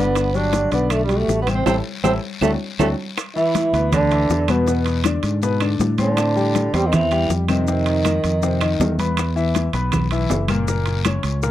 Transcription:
Already playing: G1 D3 D4 D5
0.00 B3
0.15 high bongo, high conga, high timbale, long guiro, claves, maracas
0.34 F#3 D4 F#4 G4, high bongo, high conga, maracas
0.53 F#3 F#4 G4, high bongo, high conga, high timbale, short guiro, maracas
0.72 B1 D3 B3 D4 D5, high conga, high timbale, short guiro, maracas
0.90 A3, high bongo, high conga, high timbale, long guiro, claves, maracas
1.04 G3
1.09 G3 F#4 G4, high bongo, high conga, high timbale, maracas
1.17 A3
1.28 A1, high bongo, low bongo, high conga, short guiro, maracas
1.42 B3
1.47 C3 C4 C5, high bongo, high conga, high timbale, short guiro, claves, maracas
1.55 C4
1.66 A1 C4 E4 G4 A4, low bongo, high conga, high timbale, long guiro, claves, maracas
2.03 A1 C4 E4 G4 A4, low bongo, high conga, high timbale, long guiro, claves, maracas
2.41 D2 A3 C4 D4 F#4, low bongo, high conga, high timbale, long guiro, claves, maracas
2.79 D2 A3 C4 D4 F#4, low bongo, high conga, high timbale, long guiro, claves, maracas
3.17 high bongo, high conga, high timbale, long guiro, claves, maracas
3.36 E3 E4 E5, high bongo, high conga, maracas
3.55 high bongo, high conga, high timbale, short guiro, maracas
3.73 D2 B3 B4 B5, high conga, high timbale, short guiro, maracas
3.92 D3 D4, high bongo, high conga, low conga, high timbale, long guiro, claves, maracas
4.11 E3 E4 E5, high bongo, high conga, high timbale, maracas
4.30 E2, high bongo, low bongo, high conga, short guiro, maracas
4.48 B2 B3 B4, high bongo, high conga, high timbale, short guiro, claves, maracas
4.67 B2 B3 B4, high bongo, high conga, long guiro, maracas
4.86 high bongo, high conga, high timbale, maracas
5.04 D3 D4 D5, high bongo, high conga, high timbale, short guiro, claves, maracas
5.23 G#2, high conga, high timbale, short guiro, maracas
5.42 B2 B3 B4, high bongo, high conga, long guiro, maracas
5.60 D3 D4 D5, high bongo, high conga, high timbale, claves, maracas
5.79 A2, high bongo, low bongo, high conga, short guiro, maracas
5.98 D3 C4 D4 C5 C6, high bongo, high conga, high timbale, short guiro, maracas
6.17 high bongo, high conga, high timbale, long guiro, claves, maracas
6.36 G3 G4 G5, high bongo, high conga, maracas
6.55 high bongo, high conga, high timbale, short guiro, maracas
6.73 E2 G3 C4 G4 C5 C6, high conga, high timbale, short guiro, maracas
6.86 D#3 D#4
6.92 E3 E4, high bongo, high conga, low conga, high timbale, long guiro, claves, maracas
7.11 G3 G4 G5, high bongo, high conga, high timbale, maracas
7.30 F2, high bongo, low bongo, high conga, short guiro, maracas
7.48 C3 D#3 C4 D#4 C5, high bongo, high conga, high timbale, short guiro, claves, maracas
7.67 C3 C4 C5, high bongo, high conga, long guiro, maracas
7.86 high bongo, high timbale, maracas
8.05 D#3 D#4 D#5, high bongo, high conga, high timbale, short guiro, claves, maracas
8.24 F2, high conga, high timbale, short guiro, maracas
8.43 C3 C4 C5, high bongo, high conga, long guiro, maracas
8.61 D#3 D#4 D#5, high bongo, high conga, high timbale, claves, maracas
8.80 E2, high bongo, low bongo, high conga, low timbale, short guiro, maracas
8.99 B3 B4 B5, high bongo, high conga, high timbale, short guiro, maracas
9.17 high bongo, high conga, high timbale, long guiro, claves, maracas
9.36 E3 E4 E5, high bongo, high conga, maracas
9.54 high bongo, high conga, high timbale, short guiro, maracas
9.73 B1 B3 B4 B5, high conga, high timbale, short guiro, maracas
9.92 high bongo, high conga, low conga, high timbale, long guiro, claves, maracas
10.11 E3 E4 E5, high bongo, high conga, high timbale, maracas
10.29 F#1, high bongo, low bongo, high conga, low timbale, short guiro, maracas
10.48 A#2 A#3 A#4, high bongo, high conga, high timbale, short guiro, claves, maracas
10.67 A#2 A#3 A#4, high bongo, high conga, long guiro, maracas
10.86 high bongo, high conga, high timbale, maracas
11.05 C#3 C#4 C#5, high bongo, high conga, high timbale, short guiro, claves, maracas
11.23 C#2, high conga, high timbale, short guiro, maracas
11.42 A#2 A#3 A#4, high bongo, high conga, long guiro, maracas

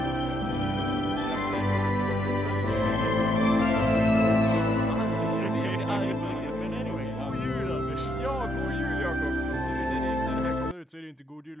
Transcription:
Already playing: C2 C3 E3 C4 D4 E4 C5 G5 G6
0.03 E3 D4 E4 D5 E5
0.23 G3 D4 G4 C5
0.41 G1 G2 D3 B3 G4 B4 D5 E5 G5 G6
0.60 G3 G4 B4
0.79 B3 G4 B4 D5
0.97 G3 G4 B4
1.16 B3 D4 G4 B4 D5 A5 A6
1.35 G3 G4 B4 C6 C7
1.53 G1 G2 B3 G4 B4 D5 B5 B6
1.73 G3 G4 B4
1.91 B3 G4 B4 D5
2.10 G3 G4 B4
2.27 B3 G4 B4 D5
2.46 G3 G4 B4
2.64 A1 A2 E3 A3 C4 E4 C5 C6
2.83 C4 A4 E5
3.02 A3 E4 C5
3.21 C4 A4 E5
3.38 A3 C4 E4 C5 D5 D6
3.59 C4 A4 E5 F5 F6
3.77 A1 A2 E3 A3 C4 E4 C5 E5 E6
3.97 C4 A4 E5
4.15 A3 E4 A4 C5
4.34 C4 A4 E5
4.53 A3 E4 B4 C5 B5
4.73 C4 A4 E5
4.92 A1 A2 E3 A3 C4 E4 A4 C5 A5
5.13 C4 A4 E5
5.32 A3 E4 C5
5.52 C4 A4 E5
5.71 A3 C4 E4 C5
5.91 C4 A4 E5
6.10 A1 A2 D4 E4 C5
6.31 A4 E5
6.50 C4 A4 C5
6.70 A4 E5
6.89 E4 C5
7.09 A4 E5
7.27 C2 C3 E3 G3 G4 C5 E5
7.66 G2
8.04 G3 F5
8.40 D4 E4 D5 G5
8.79 D4 E4
9.16 D4 E4
9.52 C2 A3 A4 C5 A5
9.91 C3
10.27 C4 E5
10.64 C4 E4 A4 C5 E5

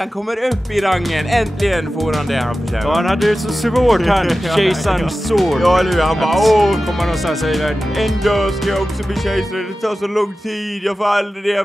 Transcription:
0.51 G1 D3 G3 A#3, kick, closed hi-hat
0.65 G1 A#3, closed hi-hat
0.78 D4, closed hi-hat
0.92 G1 G4, closed hi-hat
1.06 G1 G3, snare, closed hi-hat
1.19 G1 G3, closed hi-hat
1.33 G1 G3, kick, closed hi-hat
1.46 G1 D4, closed hi-hat
1.60 G1 D5, kick, closed hi-hat
1.73 G1 G3, closed hi-hat
1.87 D4
2.00 G1 A#3, closed hi-hat
2.14 G1 G3, snare, closed hi-hat
2.27 G1 A#3, closed hi-hat
2.41 G1 D4, closed hi-hat
2.54 G1 G4, closed hi-hat
2.68 D#2 D#3 G3, kick, closed hi-hat
2.81 D#2 G3, closed hi-hat
2.95 G3, closed hi-hat
3.08 D#2 D#4, closed hi-hat
3.22 D#2 D#5, snare, closed hi-hat
3.35 D#2 G3, closed hi-hat
3.49 D#2 D#4, closed hi-hat
3.62 D#2 A#3, closed hi-hat
3.76 D#2 G3, kick, closed hi-hat
3.89 D#2 A#3, snare, closed hi-hat
4.03 D#4, kick
4.16 D#2 G4, closed hi-hat
4.30 D#2 G3, snare, closed hi-hat
4.43 D#2 G3, closed hi-hat
4.57 D#2 G3, closed hi-hat
4.70 D#2 D#4, closed hi-hat
4.84 D2 D3 A3 D5, kick, closed hi-hat
4.97 D2 G3, closed hi-hat
5.11 D4, closed hi-hat
5.25 D2 A3, closed hi-hat
5.38 D2 G3 A#4, snare, closed hi-hat
5.52 D2 A3 A4, closed hi-hat
5.65 D2 D4, kick, closed hi-hat
5.79 D2 G4, closed hi-hat
5.92 D2 G3 G4, kick, closed hi-hat
6.06 D2 G3, closed hi-hat
6.19 G3
6.33 D2 D4, closed hi-hat
6.46 D2 D4 D5, snare, closed hi-hat
6.60 D2 G3 F4, closed hi-hat
6.73 D2 D4, closed hi-hat
6.87 D2 A3, closed hi-hat
7.00 C2 D#3 G3 C4 D#4, kick, closed hi-hat
7.14 C2 C4, closed hi-hat
7.27 D#4, closed hi-hat
7.41 C2 G4, closed hi-hat
7.54 C2 G3 F4, snare, closed hi-hat
7.68 C2 G3, closed hi-hat
7.81 C2 G3 G4, closed hi-hat
7.95 C2 D#4, closed hi-hat
8.08 C2 D#5, kick, closed hi-hat
8.22 C2 G3, snare, closed hi-hat
8.35 D#4, kick
8.49 C2 C4, closed hi-hat
8.62 C2 G3, snare, closed hi-hat
8.76 C2 C4, closed hi-hat
8.89 C2 D#4, closed hi-hat
9.03 C2 G4, closed hi-hat
9.16 G1 D3 G3 A#3 A#4, kick, snare

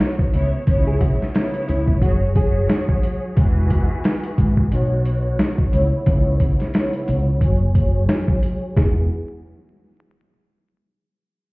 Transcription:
Already playing: B2 B3 E4 F#4 C#5
0.00 snare, closed hi-hat
0.19 kick
0.32 C#2 C#3 B3 E4 C#5, closed hi-hat
0.65 C#2 C#3 B3 E4 C#5, kick, closed hi-hat
0.87 G#4
1.00 F#4, kick, closed hi-hat
1.22 snare
1.35 C#3 B3 E4 C#5, snare, closed hi-hat
1.54 closed hi-hat
1.68 C#2 E4, closed hi-hat
1.88 kick
2.01 F#1 F#3 F#4 G#4 C#5, kick, closed hi-hat
2.35 F#3 F#4 G#4 C#5, kick, closed hi-hat
2.70 snare, closed hi-hat
2.89 kick
3.03 closed hi-hat
3.35 E1 E3 B3 F#4 G#4, kick, closed hi-hat
3.70 kick, closed hi-hat
4.04 snare, closed hi-hat
4.23 closed hi-hat
4.38 G#1, kick, closed hi-hat
4.57 kick
4.71 B1 B2 B3 F#4 C#5, closed hi-hat
5.05 closed hi-hat
5.39 snare, closed hi-hat
5.58 kick
5.71 C#2 C#3 B3 E4 C#5, closed hi-hat
6.05 C#2 C#3 B3 E4 C#5, kick, closed hi-hat
6.40 kick, closed hi-hat
6.60 snare, closed hi-hat
6.74 C#3 B3 E4 C#5, snare, closed hi-hat
6.93 closed hi-hat
7.08 C#2, closed hi-hat
7.41 F#1 F#3 F#4 G#4 C#5, kick, closed hi-hat
7.75 F#3 F#4 G#4 C#5, kick, closed hi-hat
8.09 snare, closed hi-hat
8.28 kick
8.43 closed hi-hat
8.76 E1 E3 B3 F#4 G#4, kick, snare

